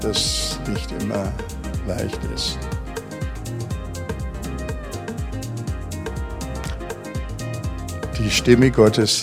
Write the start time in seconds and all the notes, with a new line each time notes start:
Already playing: D#3 A#3 C4 G5
0.01 D#5, open hi-hat, shaker
0.16 G1 C4 D#4 G4 A#4 D#5, cross-stick, closed hi-hat, mid tom, djembe slap, djembe tone, djembe bass, shaker
0.26 kick, closed hi-hat, shaker
0.40 G3, djembe tone, shaker
0.51 C4 D#4 G4 A#4 D#5, open hi-hat, mid tom, djembe slap, shaker
0.65 F5, closed hi-hat, shaker
0.75 C5 F5, kick, cross-stick, closed hi-hat, shaker
0.90 C4 D#4 G4 A#4 D#5, shaker
1.00 C4 D#4 G4 A#4 D#5, open hi-hat, djembe bass, shaker
1.14 D#4, cross-stick, open hi-hat, djembe tone, shaker
1.25 F2 C4 D#4 G4 A#4 D#5, kick, closed hi-hat, shaker
1.38 A#4, cross-stick, closed hi-hat, djembe tone, shaker
1.49 C2, open hi-hat, shaker
1.64 C2 G3 C4 D#4 G4 A#4 D#5, closed hi-hat, shaker
1.74 F2 D#3 G#3 C4 F4 G4 G#4 D#5, kick, closed hi-hat, shaker
1.88 shaker
1.99 D#4, open hi-hat, shaker
2.13 C2 C4 F4 G4 G#4 A#4 D#5, cross-stick, closed hi-hat, djembe slap, djembe tone, shaker
2.23 C4, kick, closed hi-hat, shaker
2.37 djembe tone, shaker
2.47 C4 F4 G4 G#4 D#5, open hi-hat, mid tom, shaker
2.62 G4 A#4, closed hi-hat, shaker
2.72 F1, kick, closed hi-hat, djembe slap, djembe bass, shaker
2.86 C4 F4 G4 G#4 D#5, shaker
2.96 cross-stick, open hi-hat, djembe tone, shaker
3.11 D#4 C5, closed hi-hat, shaker
3.21 C4 F4 G4 G#4 D#5, kick, closed hi-hat, shaker
3.35 G#2, closed hi-hat, djembe tone, shaker
3.46 A#2 C4, open hi-hat, shaker
3.59 closed hi-hat, djembe tone, shaker
3.71 F2 C4 F4 G4 G#4 C5 D#5, kick, closed hi-hat, shaker
3.85 F4, shaker
3.95 C5, open hi-hat, shaker
4.09 C2 C4 D#4 F4 G4 G#4 C5 D#5, cross-stick, closed hi-hat, mid tom, djembe slap, djembe tone, djembe bass, shaker
4.20 C5, kick, closed hi-hat, shaker
4.34 G3, djembe tone, shaker
4.43 C4 F4 G4 G#4 D#5, open hi-hat, mid tom, shaker
4.58 D#5, closed hi-hat, shaker
4.69 F1 C5, kick, cross-stick, closed hi-hat, shaker
4.83 C4 F4 G4 G#4 D#5, shaker
4.92 F4, open hi-hat, djembe bass, shaker
5.08 A#3, cross-stick, open hi-hat, djembe tone, shaker
5.18 C4 F4 G4 G#4 D#5, kick, closed hi-hat, shaker
5.32 G#2 C4, closed hi-hat, djembe tone, shaker
5.42 A#2, open hi-hat, shaker
5.57 A#3, closed hi-hat, shaker
5.67 F2 C4 F4 G4 G#4 D#5, kick, closed hi-hat, shaker
5.81 shaker
5.92 D#4, open hi-hat, shaker
6.06 C2 C4 F4 G4 G#4 A#4 D#5, cross-stick, closed hi-hat, djembe slap, djembe tone, shaker
6.16 C4, kick, closed hi-hat, shaker
6.30 djembe tone, shaker
6.41 C4 F4 G4 G#4 D#5, open hi-hat, mid tom, shaker
6.55 G4 A#4, closed hi-hat, shaker
6.65 F1, kick, closed hi-hat, djembe slap, djembe bass, shaker
6.80 C4 F4 G4 G#4 D#5, shaker
6.90 cross-stick, open hi-hat, djembe tone, shaker
7.04 D#4 C5, closed hi-hat, shaker
7.15 C4 F4 G4 G#4 D#5, kick, closed hi-hat, shaker
7.29 G#2, closed hi-hat, djembe tone, shaker
7.39 A#2 C4 D#5, open hi-hat, shaker
7.53 closed hi-hat, djembe tone, shaker
7.63 F2 C4 F4 G4 G#4 C5 D#5, kick, closed hi-hat, shaker
7.78 F4, closed hi-hat, shaker
7.89 D#5, open hi-hat, shaker
8.03 C2 C4 D#4 F4 G4 G#4 D#5, cross-stick, closed hi-hat, mid tom, djembe slap, djembe tone, djembe bass, shaker
8.13 kick, closed hi-hat, shaker
8.28 G3, closed hi-hat, djembe tone, shaker
8.37 C4 F4 G4 G#4 D#5, open hi-hat, mid tom, djembe slap, shaker
8.51 F5, closed hi-hat, shaker
8.62 C5 F5, kick, cross-stick, closed hi-hat, shaker
8.77 C4 F4 G4 G#4 D#5, shaker
8.87 F4, open hi-hat, djembe bass, shaker
9.01 A#3, cross-stick, open hi-hat, djembe tone, shaker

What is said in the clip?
das nicht immer leicht ist. Die Stimme Gottes